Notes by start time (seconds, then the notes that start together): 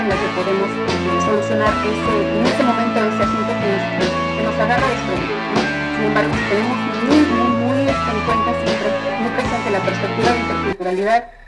Already playing: A3 C#4 E4 G4 A4
0.10 A1 A2 A4, kick, open hi-hat
0.86 F2 F3 A4, snare, open hi-hat
1.06 C#5
1.27 A1 A2
1.64 E2 E5, kick, open hi-hat
1.68 E3
1.83 D5
2.03 C#5, kick
2.42 A1 A2 E5, snare, open hi-hat
3.19 E5, kick, open hi-hat
3.60 A#1 A#2
3.99 E2 E3 C#5, snare, open hi-hat
4.77 C#2 C#3 A4, kick, open hi-hat
5.16 A1 A2, kick
5.36 G4
5.55 D2 D3 G4, snare, open hi-hat
5.95 G4
6.32 A1 A2 A4, kick, open hi-hat
6.38 A#4
6.46 A4
6.92 snare
7.09 F2 F3 A4, snare, open hi-hat
7.30 C#5
7.48 A1 A2
7.87 E2 E3 E5, kick, open hi-hat
8.07 D5
8.27 C#5, kick
8.66 A1 A2, snare, open hi-hat
9.09 G4
9.45 A4, kick, open hi-hat
9.82 A#1 A#2
10.22 E2 E3 A4, snare, open hi-hat
10.64 G4